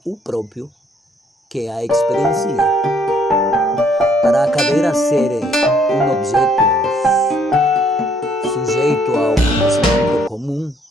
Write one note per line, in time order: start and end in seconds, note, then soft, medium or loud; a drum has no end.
1.89 2.32 G2 soft
1.89 2.60 A#4 soft
1.89 2.22 D5 medium
2.14 2.83 G4 soft
2.24 2.57 F5 medium
2.36 2.79 G3 soft
2.59 3.06 A#4 soft
2.59 3.32 G5 medium
2.84 3.26 D3 soft
2.84 3.75 G4 soft
3.08 3.75 A#4 soft
3.30 3.53 G2 soft
3.30 3.54 A5 medium
3.53 3.76 A2 soft
3.53 4.01 G5 medium
3.77 4.19 A#2 medium
3.77 3.99 D5 medium
4.00 5.62 D5 soft
4.00 4.24 F5 medium
4.23 4.66 A#3 soft
4.23 5.13 D5 medium
4.47 4.58 C4 soft
4.58 4.70 D4 soft
4.70 5.12 F3 soft
4.70 4.92 D4 soft
4.93 5.41 D4 soft
5.17 5.59 A#3 soft
5.42 5.53 C4 soft
5.53 5.65 D4 soft
5.63 6.07 C3 medium
5.63 6.35 C5 soft
5.63 5.96 D#5 medium
5.89 6.58 G4 soft
6.00 6.36 F5 medium
6.12 6.54 G3 soft
6.34 6.82 C5 soft
6.34 6.58 G5 medium
6.58 7.01 G3 soft
6.58 7.50 G4 soft
6.58 7.01 A5 medium
6.84 7.50 C5 soft
7.05 7.47 G3 soft
7.05 7.53 G5 medium
7.30 7.49 D#4 soft
7.52 7.94 D3 medium
7.52 8.21 A4 medium
7.52 8.87 F#5 medium
7.76 8.43 F#4 soft
7.99 8.40 A3 medium
8.22 8.67 A4 soft
8.43 8.86 A2 soft
8.43 9.35 F#4 soft
8.68 9.38 A4 soft
8.90 9.32 A3 soft
9.14 9.34 D4 soft
9.36 9.79 G2 medium
9.36 10.07 D4 soft
9.36 kick medium
9.36 crash medium
9.60 10.27 G4 soft
9.60 9.81 D5 medium
9.83 10.25 G3 medium
9.83 10.27 A#4 medium
9.83 10.26 D5 medium
9.83 kick medium
9.83 snare medium
10.07 10.27 D4 soft